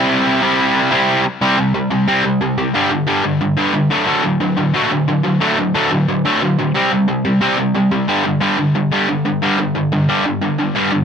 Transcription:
Already playing: C3 G3 C4 E4
0.41 C3 G3 C4 E4
0.91 C3 G3 C4 E4
1.41 C3 G3 C4
1.58 C3 G3
1.74 C3 G3
1.91 C3 G3
2.08 C3 G3 C4
2.24 C3 G3
2.41 C3 G3
2.58 C3 G3
2.74 G2 D3 G3
2.91 G2 D3
3.07 G2 D3 G3
3.24 G2 D3
3.41 G2 D3
3.57 G2 D3 G3
3.74 G2 D3
3.90 D3 F#3 A3
4.06 D3 F#3 A3
4.23 D3 F#3
4.40 D3 F#3
4.57 D3 F#3
4.74 D3 F#3 A3
4.91 D3 F#3
5.08 D3 F#3
5.23 D3 F#3
5.40 D3 F#3 A3
5.58 D3 F#3
5.74 D3 F#3 A3
5.91 D3 F#3
6.09 D3 F#3
6.25 D3 F#3 A3
6.42 D3 F#3
6.59 D3 F#3
6.75 C3 G3 C4
6.91 C3 G3
7.08 C3 G3
7.25 C3 G3
7.41 C3 G3 C4
7.58 C3 G3
7.75 C3 G3
7.92 C3 G3
8.08 G2 D3 G3
8.25 G2 D3
8.40 G2 D3 G3
8.58 G2 D3
8.75 G2 D3
8.92 G2 D3 G3
9.08 G2 D3
9.25 G2 D3
9.42 G2 D3 G3
9.58 G2 D3
9.75 G2 D3
9.92 G2 D3
10.09 G2 D3 G3
10.25 G2 D3
10.42 G2 D3
10.59 G2 D3
10.75 G2 D3 G3
10.92 G2 D3

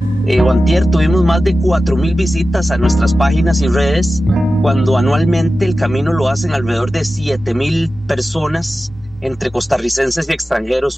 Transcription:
Already playing: G#2 F#3 A#3 B3 C#4
0.37 C#2 F3 G#3 B3 D#4
2.83 C#2 F3 G#3 B3 D#4
4.27 G#2 F#3
4.32 A#3 B3
4.36 D#4

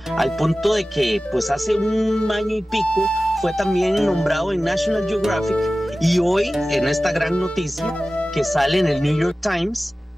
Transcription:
Already playing: A2 A3
0.05 E3 E5
0.09 E5
0.55 E5
0.66 E5
0.72 D5
0.77 D5
1.25 C5
1.39 A4
1.46 C5
1.54 A4
2.05 A4
2.70 A5
3.28 A5
3.36 G5
3.82 E5
3.97 D3 D5
4.02 D5
4.62 D5
4.95 G4
5.24 A2 A4
5.29 A4
5.88 D5
5.97 E5
6.07 D5
6.13 E5
6.19 D5
6.26 E5
6.36 D5
6.46 E5
6.53 D3 D5
7.15 A4
7.22 C5
7.29 A4
7.78 E3 E5
7.89 G5
7.94 E5
8.01 D5
8.09 E5
8.45 D5
8.61 D5
9.08 A4

